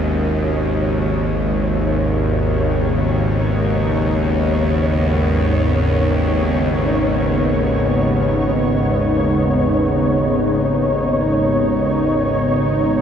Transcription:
Already playing: synth drone G#1 D#2, analog synth pad C#4
0.01 analog synth pad G#2, synth texture C#5
0.29 analog synth pad C#3
0.91 analog synth pad D#4
2.24 analog synth pad B3

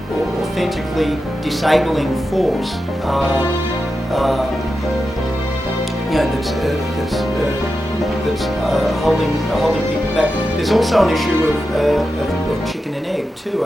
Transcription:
Already playing: fingered electric bass G1, tonewheel organ F3 C4 D#4 G4, string section C4 D#4
0.09 tenor saxophone F3, upright piano G#3 F4 G4 A#4, string section F4
0.26 fingered electric bass A#1, tenor saxophone G3, string section C4 D#4 G4
0.58 upright piano G#3 F4 G4 D#5
0.75 fingered electric bass C2, tenor saxophone D#3, string section G3 G#3 D#4
0.92 upright piano G#3 F4 G4 F5
1.16 tenor saxophone D3, string section D4
1.24 fingered electric bass A#1, upright piano A#2 G#3 D4 G4 C5, tonewheel organ D3 G#3 C4 G4, tenor saxophone D3, string section F3 G#3 D4
1.65 upright piano G#3 D4 G4 C5
1.74 fingered electric bass C2
2.05 upright piano G#3 D4 G4 C5
2.23 fingered electric bass G#1
2.53 upright piano G#3 D4 G4 A#4
2.72 fingered electric bass F2, upright piano F5
2.88 upright piano G#3 D4 G4 C5
3.03 fingered electric bass E2, upright piano A#5
3.21 fingered electric bass D#2, tonewheel organ D#3 F#3 A#3 C4 F4, upright piano D#3 A#3 D#4 F4 G4 C5, string section A#3 C4 F4
3.27 tonewheel organ G3
3.70 fingered electric bass A#1, upright piano A#3 D#4 F4 G4 C5
4.10 upright piano A#3 D#4 F4 G4 C5
4.18 fingered electric bass C2, string section A#3 C4 G4
4.49 fingered electric bass D2, upright piano A#3 D#4 F4 G4 A#4
4.67 fingered electric bass C#2, string section C5
4.83 upright piano A#3 D#4 F4 G4 C5
5.00 string section A#4
5.16 fingered electric bass C2, upright piano C3 A#3 C4 E4 G4 C5, tonewheel organ E3 G3 A#3 C4 G4, string section E4 G4 C5
5.65 fingered electric bass A#1, upright piano A#3 C4 E4 G4 C5
5.97 string section A#4
6.06 upright piano A#3 C4 E4 G4 A#4
6.14 fingered electric bass C2, string section A#3 E4 G4
6.45 fingered electric bass D2, upright piano A#3 C4 E4 G4 D5, string section G4
6.62 fingered electric bass E2, string section A#3 E4 G4
6.79 upright piano A#3 C4 E4 G4 A#4
7.11 fingered electric bass C2, upright piano C3 G#3 D#4 F4 G4 C5, tonewheel organ F3 G3 C4 D#4 G4, string section G#3 F4
7.18 tonewheel organ G#3
7.60 fingered electric bass D#2, upright piano G#3 D#4 F4 G4 D5
8.01 upright piano G#3 D#4 F4 G4 C5
8.08 fingered electric bass D2, string section D#4 G4
8.39 fingered electric bass C2, upright piano G#3 D#4 F4 G4 C5
8.56 fingered electric bass B1, string section C5
8.73 upright piano G#3 D#4 F4 G4 C5
8.89 string section D4 F4 A#4
9.05 fingered electric bass A#1, upright piano A#2 G#3 C4 D4 G4 G#4, tonewheel organ D3 G#3 A#3 C4 G5
9.13 upright piano A#4
9.53 fingered electric bass G1, upright piano G#3 C4 D4 G4 C5, string section F4 G#4 C5
9.95 upright piano G#3 C4 D4 G4 C5
10.03 fingered electric bass G#1, string section F4 G#4 D5
10.33 fingered electric bass A#1, upright piano G#3 C4 D4 G4 C5
10.51 fingered electric bass E2
10.67 upright piano G#3 C4 D4 G4 A#4
11.00 fingered electric bass D#2, upright piano D#3 G3 D4 F4 G4 A#4, tonewheel organ F3 G3 A#3 D4 F4, string section A#3 D4 F4
11.48 fingered electric bass D2, upright piano G3 D4 D#4 F4 G4
11.88 upright piano G3 D4 D#4 F4 A#4
11.97 fingered electric bass D#2, upright piano D#3, tonewheel organ D#3 G3 A#3 C#4 G4, string section A#3 C#4 G4
12.27 fingered electric bass F2, upright piano G3 A#3 C#4 D#4 A#4
12.45 fingered electric bass A1, string section C5
12.60 upright piano G3 A#3 C#4 D#4 A#4

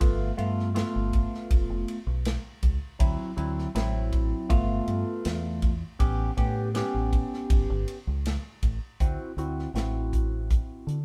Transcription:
0.00 fingered electric bass G1, tine electric piano A3 B3 F4, kick, ride
0.37 fingered electric bass G2, tine electric piano A3 B3 F4, ride
0.59 snare
0.74 tine electric piano A3 B3 F4, snare, ride
0.95 fingered electric bass G1
1.13 kick, ride
1.34 snare
1.50 fingered electric bass F1, kick, ride
1.69 fingered electric bass F1
1.88 ride
2.07 fingered electric bass B1
2.25 snare, ride
2.63 fingered electric bass C#2, kick, ride
2.99 fingered electric bass D2, tine electric piano F#3 C4 E4, kick, ride
3.37 fingered electric bass D2, tine electric piano F#3 C4 E4, ride
3.59 snare
3.75 fingered electric bass A1, tine electric piano F#3 C4 E4, snare, ride
4.12 kick, ride
4.49 fingered electric bass G1, tine electric piano A3 B3 F4, kick, ride
4.87 fingered electric bass G2, ride
5.25 fingered electric bass E2, snare, ride
5.62 kick, ride
5.99 fingered electric bass A1, tine electric piano B3 C#4 G4, kick, ride
6.37 fingered electric bass A2, tine electric piano B3 C#4 G4, kick, ride
6.75 tine electric piano B3 C#4 G4, snare, ride
6.94 fingered electric bass A1
7.13 kick, ride
7.33 snare
7.50 fingered electric bass G1, kick, ride
7.70 fingered electric bass G1
7.88 ride
8.07 fingered electric bass C#2
8.25 snare, ride
8.62 fingered electric bass A1, kick, ride
9.00 fingered electric bass D2, tine electric piano C4 E4 F#4, kick, closed hi-hat
9.37 fingered electric bass D2, tine electric piano C4 E4 F#4, closed hi-hat
9.59 snare
9.74 fingered electric bass A1, tine electric piano C4 E4 F#4, snare, closed hi-hat
10.13 kick, closed hi-hat
10.50 kick, closed hi-hat
10.87 fingered electric bass D3, closed hi-hat

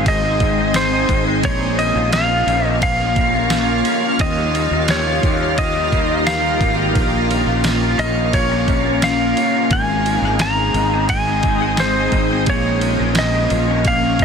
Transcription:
Already playing: fretless electric bass G#1, clean electric guitar G#3 C4 D#4, ambient pad G#3 C4 D#4
0.06 clean electric guitar G#2, electric slide guitar D#5, kick, ride
0.24 clean electric guitar G#3
0.40 clean electric guitar C4, kick, ride
0.58 clean electric guitar D#4
0.74 clean electric guitar G#3, electric slide guitar C5, snare, ride, tambourine
0.92 clean electric guitar D#4
1.09 fretless electric bass G#1, clean electric guitar C4, kick, ride
1.26 clean electric guitar G#3
1.43 fretless electric bass A#1, clean electric guitar A#2, ambient pad A#3 C#4 F4, electric slide guitar C#5, kick, ride
1.60 clean electric guitar A#3
1.77 clean electric guitar C#4, electric slide guitar D#5, ride
1.94 fretless electric bass A#1, clean electric guitar F4
2.12 clean electric guitar A#3, electric slide guitar F5, snare, ride, tambourine
2.29 clean electric guitar F4
2.46 fretless electric bass A#1, clean electric guitar C#4, ride
2.64 clean electric guitar A#3, electric slide guitar D#5
2.81 clean electric guitar A#2, electric slide guitar F5, kick, ride
2.99 clean electric guitar A#3
3.16 clean electric guitar C#4, kick, ride
3.33 clean electric guitar F4
3.50 clean electric guitar A#3, snare, ride, tambourine
3.68 clean electric guitar F4
3.85 clean electric guitar C#4, ride
4.03 clean electric guitar A#3
4.19 fretless electric bass D#2, clean electric guitar D#3, ambient pad D#3 D#4 G4 A#4, electric slide guitar D#5, kick, ride
4.37 clean electric guitar G3
4.54 clean electric guitar A#3, ride
4.71 fretless electric bass D#2, clean electric guitar F4
4.88 clean electric guitar G3, electric slide guitar C#5, snare, ride, tambourine
5.06 clean electric guitar F4
5.23 fretless electric bass D#2, clean electric guitar A#3, kick, ride
5.40 clean electric guitar G3
5.57 clean electric guitar D#3, electric slide guitar D#5, kick, ride
5.75 clean electric guitar G3
5.92 clean electric guitar A#3, kick, ride
6.10 clean electric guitar F4
6.26 clean electric guitar G3, electric slide guitar F5, snare, ride, tambourine
6.44 clean electric guitar F4
6.60 fretless electric bass G#1, clean electric guitar A#3, kick, ride
6.79 clean electric guitar G3
6.95 fretless electric bass A#1, clean electric guitar A#2, ambient pad A#3 C#4, kick, ride
7.13 clean electric guitar A#3
7.30 clean electric guitar C#4, synth texture C#5, ride
7.47 fretless electric bass A#1, clean electric guitar F4
7.64 clean electric guitar A#3, snare, ride, tambourine
7.82 clean electric guitar F4
7.99 fretless electric bass A#1, clean electric guitar C#4, electric slide guitar D#5, ride
8.15 clean electric guitar A#3
8.33 clean electric guitar A#2, electric slide guitar C#5, kick, ride
8.50 clean electric guitar A#3
8.67 clean electric guitar C#4, kick, ride
8.85 clean electric guitar F4
9.02 clean electric guitar A#3, synth texture F5, electric slide guitar F5, snare, ride, tambourine
9.19 clean electric guitar F4
9.37 clean electric guitar C#4, ride
9.54 clean electric guitar A#3
9.71 fretless electric bass G#1, clean electric guitar G#3, ambient pad G#3 C4 D#4, electric slide guitar G#5, kick, ride
9.89 clean electric guitar C4
10.06 clean electric guitar D#4, ride
10.22 fretless electric bass G#1, clean electric guitar G#4
10.39 clean electric guitar C4, electric slide guitar A#5, snare, ride, tambourine
10.58 clean electric guitar G#4
10.74 fretless electric bass G#1, clean electric guitar D#4, ride
10.93 clean electric guitar C4
11.09 clean electric guitar G#3, electric slide guitar G#5, kick, ride
11.27 clean electric guitar C4
11.43 clean electric guitar D#4, kick, ride
11.61 clean electric guitar G#4
11.77 clean electric guitar C4, electric slide guitar C5, snare, ride, tambourine
11.95 clean electric guitar G#4
12.12 fretless electric bass G#1, clean electric guitar D#4, kick, ride
12.30 clean electric guitar C4
12.46 fretless electric bass A#1, ambient pad F3 A#3 C#4, clean electric guitar A#3, electric slide guitar C#5, kick, ride
12.64 clean electric guitar C#4
12.81 clean electric guitar F4, ride
12.99 fretless electric bass A#1, clean electric guitar A#4
13.15 clean electric guitar C#4, electric slide guitar D#5, snare, ride, tambourine
13.33 clean electric guitar A#4
13.50 fretless electric bass A#1, clean electric guitar F4, ride
13.67 clean electric guitar C#4
13.85 clean electric guitar A#3, electric slide guitar F5, kick, ride
14.02 clean electric guitar C#4
14.19 clean electric guitar F4, kick, ride

